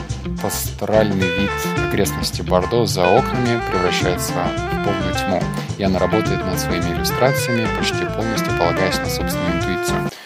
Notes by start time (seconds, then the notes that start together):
0.10 C2, snare, closed hi-hat, shekere
0.25 F3, kick
0.37 A3 C4 F4, open hi-hat, shekere
0.53 C2, closed hi-hat
0.65 closed hi-hat, shekere
0.82 closed hi-hat
0.93 D3 G3 A3 C4 F4, kick, snare, closed hi-hat, shekere
1.11 snare
1.21 B4, closed hi-hat, shekere
1.37 D2, snare, closed hi-hat
1.48 A3 C4 F4 A4, closed hi-hat, shekere
1.64 F3 C4 F4, closed hi-hat
1.76 D2 D3 F4, kick, closed hi-hat, shekere
1.92 C3, closed hi-hat
2.05 D3 A3 C4 F4, snare, closed hi-hat, shekere
2.21 kick, snare, closed hi-hat
2.33 D2, closed hi-hat, shekere
2.48 F3, kick
2.61 A3 C4 F4, closed hi-hat, shekere
2.76 D3
2.89 closed hi-hat, shekere
3.04 B4, snare, closed hi-hat
3.16 A1 G3 A3 C4 F4 A4, kick, closed hi-hat, shekere
3.32 G4, snare
3.45 F4, closed hi-hat, shekere
3.59 A1 G4, closed hi-hat
3.72 A3 C4 F4 A4, open hi-hat, shekere
3.87 F3 G4, snare, closed hi-hat
4.00 D2 D3 F4, kick, closed hi-hat, low conga, shekere
4.16 C3 A3 C4 F4, closed hi-hat
4.29 D3 A3 C4 F4, closed hi-hat, high conga, shekere
4.44 E4, kick, snare, closed hi-hat
4.56 C2 F4, closed hi-hat, high conga, shekere
4.67 G4
4.72 F3, kick
4.77 F4
4.85 A3 C4 E4 F4, open hi-hat, low conga, shekere
5.00 C2 D4, snare, closed hi-hat, low conga
5.13 C4, closed hi-hat, shekere
5.29 snare, closed hi-hat
5.41 D3 G3 A3 C4 F4, kick, snare, closed hi-hat, high conga, shekere
5.58 snare
5.69 closed hi-hat, high conga, shekere
5.84 D2, snare, closed hi-hat
5.97 A3 C4 F4, closed hi-hat, shekere
6.12 F3 E4, closed hi-hat, high conga
6.25 D2 D3 F4, kick, closed hi-hat, low conga, shekere
6.41 A3 C4 F4, muted clean electric guitar stroke, closed hi-hat
6.53 D3 A3 C4, muted clean electric guitar stroke, closed hi-hat, high conga, shekere
6.69 E4, kick, snare, closed hi-hat
6.81 D2 F4, closed hi-hat, high conga, shekere
6.97 F3 G4, kick
7.09 A3 C4 F4 A4, closed hi-hat, low conga, shekere
7.24 D3 C5, snare
7.37 B4, closed hi-hat, shekere
7.47 C5
7.53 B4, closed hi-hat
7.65 A1 G3 C4 F4 A4, kick, snare, closed hi-hat, high conga, shekere
7.79 G4, snare
7.92 F4, closed hi-hat, high conga, shekere
8.07 A1 A3, closed hi-hat, high conga
8.21 A3 C4, muted clean electric guitar stroke, open hi-hat, shekere
8.36 F3 C4 E4 F4, snare, closed hi-hat, high conga
8.48 D2 D3 F4, kick, closed hi-hat, low conga, shekere
8.63 C3 C4 E4 F4, closed hi-hat
8.76 D3 A3 C4 D4 F4, snare, closed hi-hat, high conga, shekere
8.92 C4, kick, snare, closed hi-hat
9.04 C2 B3, closed hi-hat, high conga, shekere
9.20 F3 C4, kick
9.32 A3 C4 D4, muted clean electric guitar stroke, open hi-hat, low conga, shekere
9.47 C2 E4, snare, closed hi-hat, high conga
9.61 F4, closed hi-hat, shekere
9.77 closed hi-hat
9.88 D3 G3 A3 C4 F4, kick, snare, closed hi-hat, high conga, shekere
10.06 snare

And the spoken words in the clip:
пасторальный вид окрестности Бордо за окнами превращается в полную тьму, и она работает над своими иллюстрациями, почти полностью полагаясь на собственную интуицию.